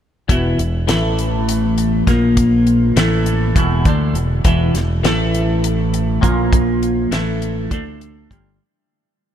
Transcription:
0.28 E1 E2 B2 E3, kick, closed hi-hat
0.58 E1 E2 B2, closed hi-hat
0.88 A1 A2 E3 A3, snare, closed hi-hat
1.19 closed hi-hat
1.49 closed hi-hat
1.78 closed hi-hat
2.07 A#1 A#2 F3 A#3, kick, snare, closed hi-hat
2.37 kick, closed hi-hat
2.67 closed hi-hat
2.96 A1 A2 E3 A3, snare, closed hi-hat
3.26 closed hi-hat
3.55 E1 E2 B2 E3, kick, closed hi-hat
3.85 D2 D3 A3 D4, kick, closed hi-hat
4.14 E1 E2 B2, closed hi-hat
4.45 E1 E2 B2 E3, kick, closed hi-hat
4.74 E1 E2 B2, snare, closed hi-hat
5.03 A1 A2 E3 A3, snare, closed hi-hat
5.34 closed hi-hat
5.64 closed hi-hat
5.94 closed hi-hat
6.21 A#1 A#2 F3 A#3, kick, closed hi-hat
6.53 kick, closed hi-hat
6.83 closed hi-hat
7.11 A1 A2 E3 A3, snare, closed hi-hat
7.42 closed hi-hat
7.71 D2 D3 A3 D4, kick, closed hi-hat
8.01 closed hi-hat
8.30 G1 G2 D3 G3, kick, closed hi-hat

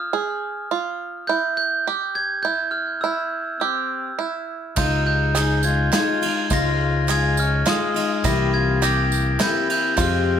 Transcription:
Already playing: F4 F6
0.13 G#4
0.71 F4
1.27 E4 G6
1.57 G6
1.87 G4
2.15 G#6
2.43 E4 G6
2.71 F6
3.01 E4 E6
3.60 C4 G4 E6
4.19 E4
4.76 C#2 C#3 F3 G#3 D#4 F4 G6, kick, clap, ride, tambourine
5.07 D#4 G6, clap
5.35 F3 G#3 D#4 F4 G#4, clap, ride
5.63 D#4 F4 G#6, tambourine
5.67 G#3
5.92 F3 G#3 D#4 F4 G#6, snare, clap, ride
6.08 clap
6.22 G#3 D#4 F4, ride
6.50 C#2 C#3 F3 G#3 D#4 F4 A#6, kick, clap, ride, tambourine
6.81 clap
7.07 F3 G#3 D#4 F4 G#4 G#6, clap, ride
7.37 C#4 F6, tambourine
7.65 F3 G#3 D#4 F4 D#6, snare, clap, ride
7.81 clap
7.94 G#3 D#4 F4, ride
8.24 C2 C3 E3 A#3 C4 E4 G4 A#6, kick, clap, ride, tambourine
8.54 F4 G#6, clap
8.81 E3 A#3 C4 G4 A#6, clap, ride
9.12 tambourine
9.39 E3 A#3 C4 E4 G4 G6, snare, clap, ride
9.55 clap
9.70 E4 G6, ride
9.97 F2 C3 F3 G#3 C4 F4 G4 F6, kick, clap, ride, tambourine
10.12 tambourine

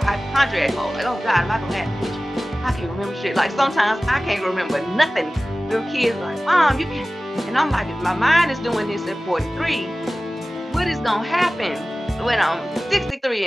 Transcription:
0.01 G1 G2 D3 G3 B3 D4 A4 G5, kick, ride
0.06 D4 G4
0.36 G3 B3 D4 E5, ride
0.40 G4
0.53 B3 D4 A4
0.68 G2 D3 G3 B3 D4 A4, snare, ride
0.73 B3 D4 G4 D5
0.86 G3 B3 D4 G4
1.02 G3 B3 D4 A4, muted overdriven electric guitar stroke, ride
1.20 G3 B3 D4 G4
1.36 G1, high tom
1.52 B3 D4 A4
1.68 G3 B3 D4 A4, snare
1.73 G4
1.86 mid tom
2.01 G2 D3 G3 B3 D4 A4, snare
2.06 D4 G4
2.19 G3 B3 D4 G4
2.34 G3 B3 D4 A4, snare
2.38 G4
2.51 G3 B3 D4 G4, floor tom
2.67 E1 E2 B2 G3 B3 E4 F#4, kick, closed hi-hat
3.02 B3, closed hi-hat
3.07 B4
3.34 E2 B2 G3 B3 E4 F#4, snare, closed hi-hat
3.40 A4
3.58 G4
3.66 G3 B3 E4 F#4, closed hi-hat
3.85 G3 B3 E4
4.02 E1 F#4, kick, closed hi-hat
4.19 G3 B3 E4 F#4
4.23 G4
4.35 G3 B3 E4, closed hi-hat
4.69 E2 B2 G3 B3 E4 F#4, snare, closed hi-hat
5.01 G3 B3 E4, closed hi-hat
5.05 F#4
5.19 G3 B3 E4 F#4
5.34 G1 G2 D3 G3 B3 D4 G4, kick, closed hi-hat
5.68 B3 G5, closed hi-hat
5.87 E5
6.01 G2 D3 G3 B3 D4 G4 D5, snare, closed hi-hat
6.21 E5
6.33 G3 B3 D4 G4 D5, closed hi-hat
6.51 G3 B3 D4 G4 B4
6.69 G1 G4 A4, kick, closed hi-hat
6.86 G3 B3 D4 G4
6.90 B4
7.01 G3 B3 D4 G4, closed hi-hat
7.05 A4
7.21 G4
7.34 G2 D3 G3 B3 D4 G4, closed hi-hat
7.38 E4, snare
7.55 G4
7.67 A2 E3 A3 C4 E4
7.71 A1 E4, kick, closed hi-hat
7.84 A3 C4 E4
8.00 A2 E3 A3 C4 E4
8.05 E4, closed hi-hat
8.38 C4, closed hi-hat
8.69 A2 E3 A3 C4 E4, snare, closed hi-hat
9.03 E3 A3 C4 E4, closed hi-hat
9.19 A3 C4 E4
9.38 A1 A4, kick, closed hi-hat
9.53 A3 C4 E4
9.69 E3 A3 C4 E4
9.73 E4, closed hi-hat
10.03 A2 E3 A3 C4 E4 A4, closed hi-hat
10.08 snare
10.37 E3 A3 C4 E4
10.41 C4, closed hi-hat
10.55 A3 C4 E4
10.72 D2 D3 A3 D4 F#4, kick, closed hi-hat
11.07 A3, closed hi-hat
11.40 D3 F#3 A3 D4 F#4 D5, snare, closed hi-hat
11.61 E5
11.73 D3 A3 D4 F#4, closed hi-hat
11.89 A3 D4 F#4
12.08 D2 F#4, kick, closed hi-hat
12.24 A3 D4 F#4
12.40 D3 A3 D4 F#4, closed hi-hat
12.61 D5
12.71 D3 A3 D4 F#4
12.75 F#4, snare, closed hi-hat
12.80 B4
12.93 C2
13.06 D3

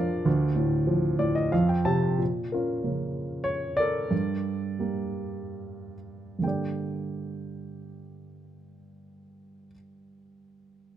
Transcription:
Already playing: A#2 F3 D4 F4 A#4 D5 F5
0.25 D2
0.56 A2
0.87 F3
1.19 A2 D5
1.35 D#5
1.52 F2 F5
1.69 G5
1.85 C3 A5
2.19 A#2
2.52 C#4 F4 A#4
2.83 C#3 F3 A#3
3.44 C#5
3.77 A#4 D5
3.81 A4
4.11 G2
4.79 G3 A#3
6.39 G2 D3 A#3
6.44 G4 A4 D5 G5

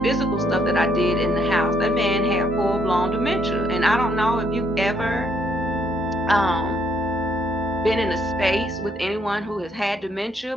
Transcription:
Already playing: A1 A2 E3 A3 C4 C5
0.37 A1 A2 E3 G#3 B3 D5
2.51 E5
4.94 A1 E2 E3 A3 C4 E4 A5

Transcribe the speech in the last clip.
physical stuff that I did in the house, that man had full blown dementia. And I don't know if you've ever um been in a space with anyone who has had dementia,